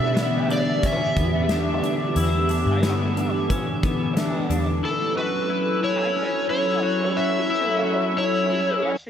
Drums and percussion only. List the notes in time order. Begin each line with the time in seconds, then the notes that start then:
0.17 snare, closed hi-hat
0.50 closed hi-hat
0.83 kick, closed hi-hat
1.17 kick, closed hi-hat
1.49 snare, closed hi-hat
1.84 closed hi-hat
2.16 closed hi-hat
2.49 closed hi-hat
2.83 snare, closed hi-hat
3.17 closed hi-hat
3.50 kick, closed hi-hat
3.83 kick, closed hi-hat
4.17 snare, closed hi-hat
4.51 closed hi-hat